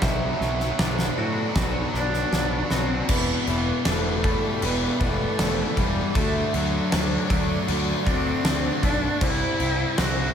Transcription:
0.02 B1 B2 F#3 F#4 B4 D5 E5 B5, kick, snare
0.09 B2 F#3
0.18 B2 F#3
0.25 B2 F#3
0.33 B2 F#3
0.40 B1 B2 F#3, snare
0.47 B2 F#3
0.56 B2 F#3
0.60 B2 F#3, snare
0.71 B2 F#3
0.79 B1 B2 F#3 D4, snare
0.85 B2 F#3
0.94 B2 F#3
0.99 B2 F#3, snare
1.09 B2 F#3
1.16 A2 B2 F#3 F#4 D5
1.25 B2 F#3
1.32 B2 F#3
1.40 B2 F#3
1.47 B2 F#3
1.55 B1 B2 F#3, kick, snare
1.62 B2 F#3
1.71 B2 F#3
1.77 B2 F#3
1.85 B2 F#3
1.92 B1 B2 F#3 D4, snare
2.01 B2 F#3
2.10 B2 F#3
2.14 B2, snare
2.18 F#3
2.23 B2 F#3
2.31 B1 B2 F#3 D5, snare
2.39 B2 F#3
2.47 B2 F#3
2.54 B2 F#3
2.62 B2 F#3
2.70 B1 B2 F#3 C4 F#4, snare
2.77 B2 F#3
2.84 B2 F#3
2.92 B2 F#3
3.01 B2 F#3
3.08 E1 E2 B2 E3 B3 G4 B4 D5 E5 B5, kick, crash
3.47 E1 E2 B2 E3, crash
3.85 E1 E2 B2 E3 A3 D4, snare, crash
4.23 E2 B2 E3 G3 A4, kick, crash
4.62 E1 E2 B2 E3 B3 B4, crash
5.00 E1 E2 B2 E3 A3 D4, kick, crash
5.39 E1 E2 B2 E3 D5, snare, crash
5.76 E1 E2 B2 E3 G3, kick, crash
6.15 D2 D3 A3 D4 A4 E5 F#5 D6, kick, crash
6.53 D2 D3 F#3 A3 D4, crash
6.91 D2 D3 A3 D4, snare, crash
7.29 D2 D3 A3 D4 D5, kick, crash
7.68 D2 D3 A3 D4, crash
8.06 D2 D3 A3 C4 D4, kick, crash
8.44 D2 D3 A3 D4 D5, snare, crash
8.83 B1 D3 A3 D4, kick, crash
9.21 C2 C3 G3 C4 E4 C5 E5, kick, crash
9.59 C2 C3 G3 C4, crash
9.97 C2 C3 G3 C4 F#4, snare, crash

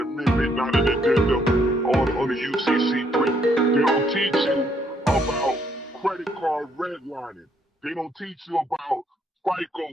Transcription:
Already playing: D#4 G#4
0.26 A#3 D#4 F#4 A#4, kick
0.73 A#3 D#4 F#4 G#4 A#4, kick
0.87 cross-stick
1.03 A#4
1.16 A#3 D#4 F#4 G#4 A#4, kick
1.47 A#3 D#4 F#4 A#4, kick
1.93 A#3 D#4 F#4 A#4, kick, cross-stick
2.07 cross-stick
2.54 cross-stick
2.67 B3 D#4 G#4 A#4
3.13 B3 D#4 G#4 A#4
3.27 cross-stick
3.43 A#4
3.57 B3 D#4 G#4 A#4
3.87 C#4 D#4 G#4 C#5
4.33 C#4 D#4 G#4 B4 C#5, cross-stick
4.47 C#5
5.07 A#3 D#4 F#4 A#4 D#5, kick, crash
6.27 cross-stick

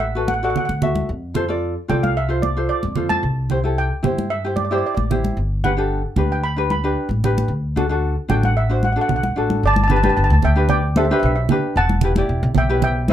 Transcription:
Already playing: A1
0.00 E5
0.15 F#4 A4 B4
0.28 F#5, high conga
0.34 F#5
0.43 F#4 A4 D5 F#5
0.50 F#5
0.56 F#5, low conga
0.65 D2 F#5, high conga
0.82 F#4 A4 E5, low conga
0.95 high conga
1.09 F2
1.34 F4 A4 C5, low conga
1.49 F4 A4 D5
1.88 C2 F4 A4 D5 G5, high conga, low conga
2.03 F5, high conga
2.17 E5
2.29 F4 A4 C5
2.42 D5, high conga
2.57 F4 A4 C5
2.69 D5
2.83 F2, high conga
2.95 F4 A4 C5, low conga
3.09 A5, high conga
3.23 C2
3.50 E4 G4 C5, low conga
3.64 E4 G4 A4
3.78 G5
4.03 G2 E4 G4 C5, high conga, low conga
4.18 high conga
4.30 E5
4.44 E4 G4 C5
4.56 D5, high conga
4.65 D5
4.71 E4 G4 C5 D5
4.78 D5
4.86 D5
4.95 A1 D5, high conga
5.10 E4 G4 C5, low conga
5.24 high conga
5.37 G1
5.64 D4 G4 B4 F#5, low conga
5.77 D4 G4 A4
6.16 D2 D4 G4 B4, high conga, low conga
6.32 G5
6.44 B5
6.56 D4 G4 B4
6.70 B5, high conga
6.84 D4 G4 B4
7.09 A1, high conga
7.24 D4 G4 B4, low conga
7.38 high conga
7.48 D2
7.76 D4 F#4 A4, low conga
7.89 D4 F#4 A4
8.28 A1 D4 F#4 A4 G5, high conga, low conga
8.43 F#5, high conga
8.57 E5
8.69 D4 F#4 C5
8.83 F#5, high conga
8.92 D4 F#4 F#5
8.97 A4
9.01 F#5
9.09 B1 F#5, low conga
9.16 F#5
9.23 F#5, high conga
9.36 A1 D4 F#4 A4
9.50 high conga
9.63 G1 D5
9.67 A5
9.74 A5, high conga
9.84 A5
9.88 D4 G4 B4 A5, low conga
9.96 A5
10.03 D4 G4 B4 A5, high conga
10.09 A5
10.17 G1 A5
10.24 A5
10.30 D2 A5
10.42 D2 E5 G5, low conga
10.56 D4 G4 B4
10.69 D5 G5, low conga
10.96 D4 G4 A4 C5 E5, high conga
11.05 E5
11.11 D4 G4 B4 E5
11.20 B1 E5
11.26 E5
11.36 E5
11.49 D4 G4 B4, low conga
11.76 E1 F#5 A5
11.89 high conga
12.01 E4 G4 B4, low conga
12.16 E4 G4 D5, high conga
12.29 E1
12.43 B1
12.55 B1 E5 G5, low conga
12.69 E4 G4 B4
12.82 E5 G5, low conga
13.08 E4, high conga

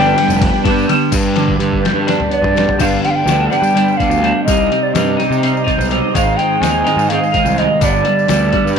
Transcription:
Already playing: G1 G2 D3 G3 B3 D4 G4 B4 G5
0.16 G3 B3 D4, snare, ride
0.28 F1, tambourine
0.41 kick, ride
0.64 G2 G3 B3 D4, kick, ride
0.79 tambourine
0.88 D3 G3 B3 D4, ride, tambourine
1.10 G2 B3 D4 G4 B4, kick, closed hi-hat, crash, tambourine
1.25 tambourine
1.36 D3, snare, closed hi-hat
1.48 kick
1.58 G2 D3, closed hi-hat
1.72 kick
1.83 G3, snare, closed hi-hat
1.94 G2
2.07 D4 B4, snare, closed hi-hat
2.20 mid tom
2.30 B3 D5, closed hi-hat
2.42 G2, floor tom
2.55 G3, snare, closed hi-hat, tambourine
2.69 floor tom
2.78 G2 D3 G3 B3 D4 G4 B4 F5, kick, closed hi-hat, crash, tambourine
3.01 G3 B3 D4 G5, closed hi-hat
3.05 snare
3.10 F5
3.15 G5
3.25 D2 D3 G3 B3 D4, closed hi-hat, tambourine
3.29 snare
3.49 D3 G3 B3 D4 G5, closed hi-hat, tambourine
3.53 G2
3.62 G3, tambourine
3.73 D3 G3 B3 D4, closed hi-hat, tambourine
3.88 tambourine
3.97 G2 D3 G3 B3 D4 F5, kick, closed hi-hat, tambourine
4.10 D2, tambourine
4.21 D3 G3 B3 D4, closed hi-hat
4.44 C2 C3 G3 C4 D#4 C5 D#5, kick, tambourine
4.49 C4 D#4, closed hi-hat
4.70 G3 C4 D#4, closed hi-hat
4.83 D5
4.93 G2 C3 G3 C4 D#5, snare, closed hi-hat, tambourine
4.97 D#4
5.17 C3 G3 C4 D#4, closed hi-hat, tambourine
5.30 C3, tambourine
5.41 C3 G3 C4 D#4, closed hi-hat, tambourine
5.57 tambourine
5.64 G3 C4 D#4, kick, closed hi-hat
5.68 C3, tambourine
5.78 B1, tambourine
5.89 C3 G3 C4 D#4, closed hi-hat
6.12 G#1 G#2 D#3 G#3 C4 D#4 G#4 F5, kick, closed hi-hat, tambourine
6.36 G#3 C4 D#4 G5, closed hi-hat
6.59 D#2 D#3 G#3 C4 D#4 G#5, closed hi-hat
6.64 snare, tambourine
6.84 G#2 D#3 G#3 C4 D#4, closed hi-hat, tambourine
6.96 G#2, tambourine
7.09 D#3 G#3 C4 D#4 F5, closed hi-hat, tambourine
7.23 tambourine
7.32 G#2 D#3 G#3 C4 D#4, kick, closed hi-hat, tambourine
7.45 C2, tambourine
7.56 D#3 G#3 C4 D#4 D#5, closed hi-hat
7.79 G1 G2 D3 G3 B3 D4 G4 B4, kick, closed hi-hat, tambourine
7.84 D5
8.04 G3 B3 D4, closed hi-hat
8.19 tambourine
8.27 D2 D3 G3 B3 D4, snare, closed hi-hat, tambourine
8.52 G2 D3 G3 B3 D4, kick, closed hi-hat
8.65 G2, tambourine
8.75 D3 G3

